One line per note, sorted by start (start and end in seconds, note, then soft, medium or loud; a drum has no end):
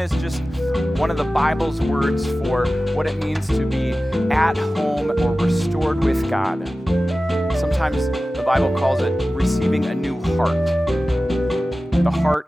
0.11 0.50 C2 medium
0.11 0.93 C3 soft
0.11 0.71 E3 medium
0.11 0.71 B3 soft
0.11 0.71 D4 medium
0.11 kick soft
0.11 cross-stick soft
0.11 snare soft
0.32 snare soft
0.53 0.72 C2 medium
0.53 0.94 B4 medium
0.53 snare soft
0.74 0.94 E2 medium
0.74 1.34 G3 medium
0.74 1.35 C#4 medium
0.74 kick soft
0.74 cross-stick soft
0.74 snare soft
0.95 1.76 A1 medium
0.95 1.77 A2 soft
0.95 1.20 A4 medium
0.95 kick medium
0.95 snare soft
1.16 1.62 G4 medium
1.16 snare soft
1.38 1.66 G3 soft
1.38 1.66 A#3 soft
1.38 1.66 C#4 medium
1.38 cross-stick soft
1.38 snare soft
1.59 1.84 E4 medium
1.59 kick soft
1.59 snare soft
1.79 2.19 D2 medium
1.79 2.62 D3 soft
1.79 1.97 A3 soft
1.79 1.97 C4 soft
1.79 1.98 F4 medium
1.79 2.02 F4 medium
1.79 kick soft
1.79 snare soft
2.00 2.39 A3 soft
2.00 2.40 C4 soft
2.00 2.40 F4 medium
2.00 cross-stick medium
2.00 snare soft
2.05 2.23 A4 medium
2.21 2.41 D2 medium
2.21 2.47 A4 medium
2.21 snare soft
2.43 2.63 A1 medium
2.43 3.24 B3 medium
2.43 3.24 F4 soft
2.43 3.29 B4 medium
2.43 kick soft
2.43 snare soft
2.64 3.45 G1 medium
2.64 3.46 G3 soft
2.64 kick soft
2.64 cross-stick soft
2.64 snare soft
2.86 snare soft
3.07 snare soft
3.21 mid tom soft
3.35 floor tom medium
3.49 4.08 C2 medium
3.49 4.31 C3 soft
3.49 3.90 G3 soft
3.49 3.91 A3 soft
3.49 3.91 E4 medium
3.49 3.70 A4 medium
3.49 kick soft
3.49 cross-stick soft
3.49 snare soft
3.70 4.16 C5 medium
3.70 snare soft
3.92 snare soft
4.12 4.32 G2 medium
4.12 4.72 G3 medium
4.12 4.72 A3 medium
4.12 4.72 E4 medium
4.12 4.36 B4 medium
4.12 kick soft
4.12 cross-stick medium
4.12 snare soft
4.33 5.15 G2 soft
4.33 4.53 G2 medium
4.33 4.55 A4 medium
4.33 kick medium
4.33 snare soft
4.54 4.73 G2 medium
4.54 4.94 A4 medium
4.54 snare soft
4.75 5.16 G3 medium
4.75 5.16 A3 soft
4.75 5.16 E4 medium
4.75 cross-stick soft
4.75 snare soft
4.96 5.37 A#4 medium
4.96 kick soft
4.96 snare soft
5.17 5.77 G1 medium
5.17 5.99 G2 soft
5.17 5.30 F3 soft
5.17 5.30 A#3 medium
5.17 5.30 D4 medium
5.17 kick medium
5.17 snare soft
5.38 5.98 F3 medium
5.38 5.98 A#3 soft
5.38 5.99 D4 medium
5.38 5.59 A#4 medium
5.38 cross-stick medium
5.38 snare soft
5.59 5.85 F4 medium
5.59 snare soft
5.81 6.00 D2 medium
5.81 6.66 E4 medium
5.81 kick soft
5.81 snare soft
6.01 6.21 C2 medium
6.01 6.84 C3 medium
6.01 6.83 G3 medium
6.01 6.83 A#3 soft
6.01 6.83 E4 medium
6.01 kick medium
6.01 cross-stick medium
6.01 snare soft
6.22 6.42 G2 medium
6.22 snare soft
6.44 snare soft
6.65 kick soft
6.65 snare soft
6.86 7.46 F2 medium
6.86 7.68 F3 medium
6.86 7.13 C4 medium
6.86 7.14 D4 medium
6.86 7.14 A4 medium
6.86 7.12 C5 medium
6.86 kick medium
6.86 cross-stick medium
6.86 snare soft
7.07 7.56 E5 loud
7.07 snare soft
7.29 7.71 C4 medium
7.29 7.71 D4 soft
7.29 7.71 A4 medium
7.29 snare soft
7.50 7.69 C2 medium
7.50 kick soft
7.50 cross-stick medium
7.50 snare soft
7.54 7.78 D5 medium
7.70 7.90 C2 medium
7.70 8.53 C3 soft
7.70 kick medium
7.70 snare soft
7.76 7.94 C5 medium
7.91 8.11 C2 medium
7.91 8.52 C4 medium
7.91 8.52 D4 medium
7.91 8.52 A4 medium
7.91 snare soft
7.96 8.39 C5 medium
8.13 cross-stick medium
8.13 snare soft
8.34 8.78 D5 medium
8.34 kick soft
8.34 snare soft
8.55 9.14 F#2 medium
8.55 9.38 F#3 medium
8.55 8.83 C4 soft
8.55 8.83 E4 medium
8.55 8.83 A4 medium
8.55 kick medium
8.55 snare soft
8.77 9.01 D5 loud
8.77 cross-stick medium
8.77 snare soft
8.98 9.26 C4 medium
8.98 9.26 E4 medium
8.98 9.26 A4 medium
8.98 9.12 B4 medium
8.98 snare soft
9.12 9.23 B4 medium
9.18 9.38 C2 medium
9.18 10.04 A4 medium
9.18 kick soft
9.18 snare soft
9.40 9.59 B1 medium
9.40 10.22 B2 medium
9.40 9.57 F#3 medium
9.40 9.58 A3 medium
9.40 9.58 D#4 medium
9.40 kick medium
9.40 cross-stick medium
9.40 snare soft
9.60 9.80 F#2 medium
9.60 10.21 F#3 medium
9.60 10.21 A3 medium
9.60 10.21 D#4 medium
9.60 snare soft
9.82 snare soft
10.03 kick soft
10.03 snare soft
10.24 10.83 E2 medium
10.24 11.06 E3 medium
10.24 10.66 B3 soft
10.24 10.66 D4 medium
10.24 10.66 G4 medium
10.24 10.49 B4 medium
10.24 kick soft
10.24 cross-stick medium
10.24 snare soft
10.45 10.91 D5 medium
10.45 snare soft
10.66 snare soft
10.87 11.06 B1 medium
10.87 11.26 B3 medium
10.87 11.26 D4 soft
10.87 11.26 G4 medium
10.87 11.13 C5 medium
10.87 kick soft
10.87 cross-stick medium
10.87 snare soft
11.08 11.28 B1 medium
11.08 11.90 B2 medium
11.08 11.31 B4 loud
11.08 kick soft
11.08 snare soft
11.28 11.48 B1 medium
11.28 11.47 B3 soft
11.28 11.47 D4 medium
11.28 11.47 G4 medium
11.28 snare soft
11.33 11.70 B4 medium
11.50 11.91 B3 soft
11.50 11.91 D4 soft
11.50 11.91 G4 medium
11.50 cross-stick medium
11.50 snare soft
11.71 kick soft
11.71 snare soft
11.92 12.34 D2 medium
11.92 12.34 D3 medium
11.92 12.05 F3 medium
11.92 12.05 C4 medium
11.92 12.05 E4 medium
11.92 12.01 C5 medium
11.92 kick soft
11.92 snare soft
12.13 12.34 F3 medium
12.13 12.34 C4 medium
12.13 12.34 E4 medium
12.13 12.34 E5 loud
12.13 cross-stick medium
12.13 snare soft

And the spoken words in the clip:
is just one of the Bible's words for what it means to be at home or restored with God. Sometimes the Bible calls it receiving a new heart. The heart